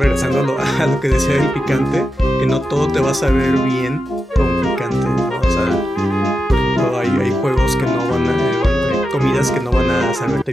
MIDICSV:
0, 0, Header, 1, 7, 480
1, 0, Start_track
1, 0, Key_signature, -4, "minor"
1, 0, Tempo, 538600
1, 29, Time_signature, 2, 2, 24, 8
1, 9288, End_track
2, 0, Start_track
2, 0, Title_t, "Trumpet"
2, 0, Program_c, 0, 56
2, 24, Note_on_c, 0, 73, 84
2, 269, Note_on_c, 0, 72, 76
2, 282, Note_off_c, 0, 73, 0
2, 394, Note_on_c, 0, 70, 72
2, 408, Note_off_c, 0, 72, 0
2, 508, Note_on_c, 0, 68, 89
2, 521, Note_off_c, 0, 70, 0
2, 635, Note_on_c, 0, 70, 73
2, 648, Note_off_c, 0, 68, 0
2, 877, Note_off_c, 0, 70, 0
2, 985, Note_on_c, 0, 72, 90
2, 1229, Note_on_c, 0, 70, 82
2, 1242, Note_off_c, 0, 72, 0
2, 1370, Note_on_c, 0, 68, 69
2, 1384, Note_off_c, 0, 70, 0
2, 1389, Note_on_c, 0, 67, 57
2, 1402, Note_off_c, 0, 68, 0
2, 1425, Note_on_c, 0, 68, 78
2, 1439, Note_off_c, 0, 67, 0
2, 1470, Note_on_c, 0, 67, 90
2, 1483, Note_off_c, 0, 68, 0
2, 1598, Note_on_c, 0, 68, 70
2, 1611, Note_off_c, 0, 67, 0
2, 1840, Note_off_c, 0, 68, 0
2, 1950, Note_on_c, 0, 72, 96
2, 2176, Note_off_c, 0, 72, 0
2, 2328, Note_on_c, 0, 68, 64
2, 2432, Note_off_c, 0, 68, 0
2, 2448, Note_on_c, 0, 67, 81
2, 2697, Note_on_c, 0, 68, 71
2, 2710, Note_off_c, 0, 67, 0
2, 2804, Note_on_c, 0, 67, 73
2, 2818, Note_off_c, 0, 68, 0
2, 2903, Note_on_c, 0, 65, 91
2, 2917, Note_off_c, 0, 67, 0
2, 3630, Note_off_c, 0, 65, 0
2, 3830, Note_on_c, 0, 73, 60
2, 3884, Note_on_c, 0, 72, 96
2, 3897, Note_off_c, 0, 73, 0
2, 4125, Note_on_c, 0, 70, 81
2, 4138, Note_off_c, 0, 72, 0
2, 4244, Note_on_c, 0, 68, 64
2, 4257, Note_off_c, 0, 70, 0
2, 4357, Note_on_c, 0, 67, 73
2, 4370, Note_off_c, 0, 68, 0
2, 4497, Note_on_c, 0, 68, 64
2, 4510, Note_off_c, 0, 67, 0
2, 4718, Note_off_c, 0, 68, 0
2, 4724, Note_on_c, 0, 70, 76
2, 4774, Note_off_c, 0, 70, 0
2, 4830, Note_on_c, 0, 72, 106
2, 5061, Note_on_c, 0, 67, 83
2, 5075, Note_off_c, 0, 72, 0
2, 5309, Note_on_c, 0, 68, 84
2, 5322, Note_off_c, 0, 67, 0
2, 5386, Note_on_c, 0, 67, 71
2, 5399, Note_off_c, 0, 68, 0
2, 5442, Note_on_c, 0, 68, 88
2, 5456, Note_off_c, 0, 67, 0
2, 5791, Note_off_c, 0, 68, 0
2, 5808, Note_on_c, 0, 70, 97
2, 6023, Note_off_c, 0, 70, 0
2, 6045, Note_on_c, 0, 68, 82
2, 6155, Note_off_c, 0, 68, 0
2, 6163, Note_on_c, 0, 67, 69
2, 6276, Note_on_c, 0, 65, 84
2, 6290, Note_off_c, 0, 67, 0
2, 6394, Note_on_c, 0, 67, 64
2, 6407, Note_off_c, 0, 65, 0
2, 6622, Note_on_c, 0, 68, 71
2, 6635, Note_off_c, 0, 67, 0
2, 6728, Note_off_c, 0, 68, 0
2, 6733, Note_on_c, 0, 70, 89
2, 6966, Note_on_c, 0, 65, 83
2, 6979, Note_off_c, 0, 70, 0
2, 7211, Note_on_c, 0, 67, 101
2, 7224, Note_off_c, 0, 65, 0
2, 7685, Note_on_c, 0, 73, 103
2, 7699, Note_off_c, 0, 67, 0
2, 7938, Note_on_c, 0, 72, 91
2, 7951, Note_off_c, 0, 73, 0
2, 8057, Note_on_c, 0, 70, 79
2, 8070, Note_off_c, 0, 72, 0
2, 8180, Note_on_c, 0, 68, 89
2, 8193, Note_off_c, 0, 70, 0
2, 8323, Note_on_c, 0, 70, 83
2, 8336, Note_off_c, 0, 68, 0
2, 8557, Note_off_c, 0, 70, 0
2, 8669, Note_on_c, 0, 72, 99
2, 8920, Note_on_c, 0, 70, 91
2, 8934, Note_off_c, 0, 72, 0
2, 9061, Note_on_c, 0, 68, 78
2, 9074, Note_off_c, 0, 70, 0
2, 9181, Note_on_c, 0, 67, 89
2, 9195, Note_off_c, 0, 68, 0
2, 9199, Note_off_c, 0, 67, 0
2, 9228, Note_on_c, 0, 67, 83
2, 9288, Note_off_c, 0, 67, 0
2, 9288, End_track
3, 0, Start_track
3, 0, Title_t, "Clarinet"
3, 0, Program_c, 1, 71
3, 47, Note_on_c, 1, 68, 73
3, 279, Note_off_c, 1, 68, 0
3, 279, Note_on_c, 1, 68, 62
3, 419, Note_on_c, 1, 67, 68
3, 432, Note_off_c, 1, 68, 0
3, 545, Note_on_c, 1, 65, 74
3, 558, Note_off_c, 1, 67, 0
3, 656, Note_on_c, 1, 67, 60
3, 669, Note_off_c, 1, 65, 0
3, 888, Note_off_c, 1, 67, 0
3, 1012, Note_on_c, 1, 68, 79
3, 1245, Note_on_c, 1, 67, 71
3, 1259, Note_off_c, 1, 68, 0
3, 1384, Note_on_c, 1, 65, 63
3, 1397, Note_off_c, 1, 67, 0
3, 1405, Note_on_c, 1, 64, 50
3, 1419, Note_off_c, 1, 65, 0
3, 1427, Note_on_c, 1, 65, 64
3, 1440, Note_off_c, 1, 64, 0
3, 1502, Note_on_c, 1, 60, 72
3, 1516, Note_off_c, 1, 65, 0
3, 1608, Note_on_c, 1, 65, 60
3, 1621, Note_off_c, 1, 60, 0
3, 1845, Note_off_c, 1, 65, 0
3, 1985, Note_on_c, 1, 67, 77
3, 2195, Note_off_c, 1, 67, 0
3, 2357, Note_on_c, 1, 65, 56
3, 2447, Note_off_c, 1, 65, 0
3, 2480, Note_on_c, 1, 64, 65
3, 2686, Note_on_c, 1, 65, 61
3, 2699, Note_off_c, 1, 64, 0
3, 2827, Note_on_c, 1, 64, 55
3, 2840, Note_off_c, 1, 65, 0
3, 2943, Note_on_c, 1, 60, 63
3, 2956, Note_off_c, 1, 64, 0
3, 3649, Note_off_c, 1, 60, 0
3, 3855, Note_on_c, 1, 70, 58
3, 3911, Note_on_c, 1, 68, 72
3, 3924, Note_off_c, 1, 70, 0
3, 4142, Note_on_c, 1, 67, 62
3, 4156, Note_off_c, 1, 68, 0
3, 4274, Note_on_c, 1, 65, 60
3, 4287, Note_off_c, 1, 67, 0
3, 4382, Note_on_c, 1, 60, 72
3, 4395, Note_off_c, 1, 65, 0
3, 4509, Note_on_c, 1, 65, 60
3, 4522, Note_off_c, 1, 60, 0
3, 4734, Note_off_c, 1, 65, 0
3, 4738, Note_on_c, 1, 67, 60
3, 4785, Note_off_c, 1, 67, 0
3, 4852, Note_on_c, 1, 68, 82
3, 5083, Note_on_c, 1, 64, 67
3, 5097, Note_off_c, 1, 68, 0
3, 5315, Note_on_c, 1, 65, 78
3, 5328, Note_off_c, 1, 64, 0
3, 5398, Note_on_c, 1, 64, 65
3, 5411, Note_off_c, 1, 65, 0
3, 5437, Note_on_c, 1, 65, 70
3, 5450, Note_off_c, 1, 64, 0
3, 5778, Note_off_c, 1, 65, 0
3, 5784, Note_on_c, 1, 67, 82
3, 6010, Note_off_c, 1, 67, 0
3, 6023, Note_on_c, 1, 65, 63
3, 6143, Note_off_c, 1, 65, 0
3, 6153, Note_on_c, 1, 64, 63
3, 6270, Note_on_c, 1, 60, 71
3, 6283, Note_off_c, 1, 64, 0
3, 6399, Note_on_c, 1, 64, 62
3, 6412, Note_off_c, 1, 60, 0
3, 6643, Note_on_c, 1, 65, 59
3, 6657, Note_off_c, 1, 64, 0
3, 6753, Note_off_c, 1, 65, 0
3, 6761, Note_on_c, 1, 67, 83
3, 7003, Note_on_c, 1, 61, 66
3, 7017, Note_off_c, 1, 67, 0
3, 7231, Note_on_c, 1, 64, 82
3, 7244, Note_off_c, 1, 61, 0
3, 7731, Note_on_c, 1, 68, 78
3, 7744, Note_off_c, 1, 64, 0
3, 7981, Note_off_c, 1, 68, 0
3, 7981, Note_on_c, 1, 68, 67
3, 8088, Note_on_c, 1, 67, 71
3, 8101, Note_off_c, 1, 68, 0
3, 8225, Note_on_c, 1, 65, 89
3, 8239, Note_off_c, 1, 67, 0
3, 8354, Note_on_c, 1, 67, 74
3, 8367, Note_off_c, 1, 65, 0
3, 8573, Note_off_c, 1, 67, 0
3, 8696, Note_on_c, 1, 68, 82
3, 8924, Note_on_c, 1, 67, 70
3, 8937, Note_off_c, 1, 68, 0
3, 9047, Note_on_c, 1, 65, 73
3, 9061, Note_off_c, 1, 67, 0
3, 9145, Note_on_c, 1, 60, 80
3, 9158, Note_off_c, 1, 65, 0
3, 9183, Note_on_c, 1, 61, 61
3, 9197, Note_off_c, 1, 60, 0
3, 9220, Note_on_c, 1, 64, 80
3, 9233, Note_off_c, 1, 61, 0
3, 9288, Note_off_c, 1, 64, 0
3, 9288, End_track
4, 0, Start_track
4, 0, Title_t, "Trombone"
4, 0, Program_c, 2, 57
4, 272, Note_on_c, 2, 65, 56
4, 368, Note_off_c, 2, 65, 0
4, 758, Note_on_c, 2, 65, 46
4, 853, Note_off_c, 2, 65, 0
4, 1229, Note_on_c, 2, 65, 63
4, 1326, Note_off_c, 2, 65, 0
4, 1714, Note_on_c, 2, 65, 56
4, 1811, Note_off_c, 2, 65, 0
4, 2208, Note_on_c, 2, 64, 69
4, 2302, Note_off_c, 2, 64, 0
4, 2672, Note_on_c, 2, 64, 49
4, 2769, Note_off_c, 2, 64, 0
4, 3167, Note_on_c, 2, 65, 57
4, 3260, Note_off_c, 2, 65, 0
4, 3650, Note_on_c, 2, 65, 46
4, 3743, Note_off_c, 2, 65, 0
4, 4140, Note_on_c, 2, 65, 53
4, 4231, Note_off_c, 2, 65, 0
4, 4610, Note_on_c, 2, 65, 57
4, 4703, Note_off_c, 2, 65, 0
4, 5068, Note_on_c, 2, 65, 60
4, 5165, Note_off_c, 2, 65, 0
4, 5534, Note_on_c, 2, 65, 60
4, 5633, Note_off_c, 2, 65, 0
4, 6023, Note_on_c, 2, 64, 72
4, 6120, Note_off_c, 2, 64, 0
4, 6516, Note_on_c, 2, 64, 53
4, 6610, Note_off_c, 2, 64, 0
4, 6986, Note_on_c, 2, 64, 63
4, 7082, Note_off_c, 2, 64, 0
4, 7468, Note_on_c, 2, 64, 47
4, 7563, Note_off_c, 2, 64, 0
4, 7940, Note_on_c, 2, 65, 51
4, 8037, Note_off_c, 2, 65, 0
4, 8439, Note_on_c, 2, 65, 51
4, 8532, Note_off_c, 2, 65, 0
4, 8914, Note_on_c, 2, 65, 67
4, 9008, Note_off_c, 2, 65, 0
4, 9288, End_track
5, 0, Start_track
5, 0, Title_t, "Trombone"
5, 0, Program_c, 3, 57
5, 265, Note_on_c, 3, 56, 50
5, 363, Note_off_c, 3, 56, 0
5, 742, Note_on_c, 3, 56, 53
5, 840, Note_off_c, 3, 56, 0
5, 1224, Note_on_c, 3, 56, 60
5, 1323, Note_off_c, 3, 56, 0
5, 1716, Note_on_c, 3, 56, 55
5, 1812, Note_off_c, 3, 56, 0
5, 2190, Note_on_c, 3, 55, 56
5, 2288, Note_off_c, 3, 55, 0
5, 2683, Note_on_c, 3, 55, 56
5, 2778, Note_off_c, 3, 55, 0
5, 3161, Note_on_c, 3, 56, 60
5, 3256, Note_off_c, 3, 56, 0
5, 3642, Note_on_c, 3, 56, 48
5, 3737, Note_off_c, 3, 56, 0
5, 4129, Note_on_c, 3, 56, 58
5, 4222, Note_off_c, 3, 56, 0
5, 4595, Note_on_c, 3, 56, 57
5, 4690, Note_off_c, 3, 56, 0
5, 5078, Note_on_c, 3, 56, 67
5, 5173, Note_off_c, 3, 56, 0
5, 5547, Note_on_c, 3, 56, 62
5, 5643, Note_off_c, 3, 56, 0
5, 6027, Note_on_c, 3, 55, 64
5, 6124, Note_off_c, 3, 55, 0
5, 6507, Note_on_c, 3, 55, 57
5, 6603, Note_off_c, 3, 55, 0
5, 6985, Note_on_c, 3, 55, 53
5, 7081, Note_off_c, 3, 55, 0
5, 7471, Note_on_c, 3, 55, 49
5, 7566, Note_off_c, 3, 55, 0
5, 7942, Note_on_c, 3, 56, 60
5, 8039, Note_off_c, 3, 56, 0
5, 8414, Note_on_c, 3, 56, 64
5, 8513, Note_off_c, 3, 56, 0
5, 8903, Note_on_c, 3, 56, 62
5, 9000, Note_off_c, 3, 56, 0
5, 9288, End_track
6, 0, Start_track
6, 0, Title_t, "Tuba"
6, 0, Program_c, 4, 58
6, 42, Note_on_c, 4, 41, 66
6, 304, Note_off_c, 4, 41, 0
6, 517, Note_on_c, 4, 36, 69
6, 781, Note_off_c, 4, 36, 0
6, 1004, Note_on_c, 4, 41, 74
6, 1266, Note_off_c, 4, 41, 0
6, 1481, Note_on_c, 4, 37, 84
6, 1744, Note_off_c, 4, 37, 0
6, 1957, Note_on_c, 4, 36, 70
6, 2221, Note_off_c, 4, 36, 0
6, 2449, Note_on_c, 4, 40, 75
6, 2709, Note_off_c, 4, 40, 0
6, 2934, Note_on_c, 4, 41, 67
6, 3193, Note_off_c, 4, 41, 0
6, 3895, Note_on_c, 4, 41, 72
6, 4154, Note_off_c, 4, 41, 0
6, 4374, Note_on_c, 4, 36, 84
6, 4632, Note_off_c, 4, 36, 0
6, 4848, Note_on_c, 4, 41, 79
6, 5108, Note_off_c, 4, 41, 0
6, 5322, Note_on_c, 4, 43, 90
6, 5583, Note_off_c, 4, 43, 0
6, 5799, Note_on_c, 4, 36, 79
6, 6060, Note_off_c, 4, 36, 0
6, 6277, Note_on_c, 4, 43, 73
6, 6538, Note_off_c, 4, 43, 0
6, 6755, Note_on_c, 4, 36, 73
6, 7016, Note_off_c, 4, 36, 0
6, 7222, Note_on_c, 4, 40, 81
6, 7487, Note_off_c, 4, 40, 0
6, 7705, Note_on_c, 4, 41, 63
6, 7969, Note_off_c, 4, 41, 0
6, 8190, Note_on_c, 4, 36, 91
6, 8453, Note_off_c, 4, 36, 0
6, 8659, Note_on_c, 4, 41, 71
6, 8925, Note_off_c, 4, 41, 0
6, 9145, Note_on_c, 4, 37, 82
6, 9288, Note_off_c, 4, 37, 0
6, 9288, End_track
7, 0, Start_track
7, 0, Title_t, "Drums"
7, 32, Note_on_c, 9, 36, 88
7, 121, Note_off_c, 9, 36, 0
7, 276, Note_on_c, 9, 38, 23
7, 365, Note_off_c, 9, 38, 0
7, 531, Note_on_c, 9, 38, 24
7, 620, Note_off_c, 9, 38, 0
7, 767, Note_on_c, 9, 38, 23
7, 856, Note_off_c, 9, 38, 0
7, 995, Note_on_c, 9, 36, 81
7, 1084, Note_off_c, 9, 36, 0
7, 1239, Note_on_c, 9, 38, 22
7, 1329, Note_off_c, 9, 38, 0
7, 1477, Note_on_c, 9, 38, 26
7, 1566, Note_off_c, 9, 38, 0
7, 1713, Note_on_c, 9, 38, 21
7, 1802, Note_off_c, 9, 38, 0
7, 1957, Note_on_c, 9, 36, 76
7, 2046, Note_off_c, 9, 36, 0
7, 2209, Note_on_c, 9, 38, 22
7, 2298, Note_off_c, 9, 38, 0
7, 2453, Note_on_c, 9, 38, 26
7, 2542, Note_off_c, 9, 38, 0
7, 2691, Note_on_c, 9, 38, 26
7, 2780, Note_off_c, 9, 38, 0
7, 2924, Note_on_c, 9, 36, 77
7, 3013, Note_off_c, 9, 36, 0
7, 3050, Note_on_c, 9, 38, 21
7, 3140, Note_off_c, 9, 38, 0
7, 3162, Note_on_c, 9, 38, 26
7, 3251, Note_off_c, 9, 38, 0
7, 3287, Note_on_c, 9, 38, 22
7, 3377, Note_off_c, 9, 38, 0
7, 3884, Note_on_c, 9, 36, 88
7, 3973, Note_off_c, 9, 36, 0
7, 4119, Note_on_c, 9, 38, 27
7, 4208, Note_off_c, 9, 38, 0
7, 4368, Note_on_c, 9, 38, 32
7, 4457, Note_off_c, 9, 38, 0
7, 4603, Note_on_c, 9, 38, 27
7, 4692, Note_off_c, 9, 38, 0
7, 4843, Note_on_c, 9, 36, 105
7, 4932, Note_off_c, 9, 36, 0
7, 5079, Note_on_c, 9, 38, 26
7, 5168, Note_off_c, 9, 38, 0
7, 5321, Note_on_c, 9, 38, 34
7, 5410, Note_off_c, 9, 38, 0
7, 5557, Note_on_c, 9, 38, 30
7, 5647, Note_off_c, 9, 38, 0
7, 5793, Note_on_c, 9, 36, 89
7, 5882, Note_off_c, 9, 36, 0
7, 6031, Note_on_c, 9, 38, 24
7, 6120, Note_off_c, 9, 38, 0
7, 6268, Note_on_c, 9, 38, 27
7, 6357, Note_off_c, 9, 38, 0
7, 6500, Note_on_c, 9, 38, 26
7, 6590, Note_off_c, 9, 38, 0
7, 6751, Note_on_c, 9, 36, 76
7, 6840, Note_off_c, 9, 36, 0
7, 7002, Note_on_c, 9, 38, 21
7, 7091, Note_off_c, 9, 38, 0
7, 7119, Note_on_c, 9, 38, 23
7, 7208, Note_off_c, 9, 38, 0
7, 7229, Note_on_c, 9, 38, 23
7, 7318, Note_off_c, 9, 38, 0
7, 7341, Note_on_c, 9, 38, 26
7, 7431, Note_off_c, 9, 38, 0
7, 7462, Note_on_c, 9, 38, 25
7, 7551, Note_off_c, 9, 38, 0
7, 7588, Note_on_c, 9, 38, 26
7, 7677, Note_off_c, 9, 38, 0
7, 7705, Note_on_c, 9, 36, 96
7, 7794, Note_off_c, 9, 36, 0
7, 7954, Note_on_c, 9, 38, 26
7, 8043, Note_off_c, 9, 38, 0
7, 8196, Note_on_c, 9, 38, 26
7, 8285, Note_off_c, 9, 38, 0
7, 8442, Note_on_c, 9, 38, 23
7, 8531, Note_off_c, 9, 38, 0
7, 8666, Note_on_c, 9, 36, 81
7, 8755, Note_off_c, 9, 36, 0
7, 8908, Note_on_c, 9, 38, 25
7, 8997, Note_off_c, 9, 38, 0
7, 9152, Note_on_c, 9, 38, 26
7, 9241, Note_off_c, 9, 38, 0
7, 9288, End_track
0, 0, End_of_file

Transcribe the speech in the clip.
regresando a lo, que decía el picante, que no todo te va a saber bien con picante, ¿no? O sea, por ejemplo, hay, juegos que no van a, eh, bueno, hay comidas que no van a saberte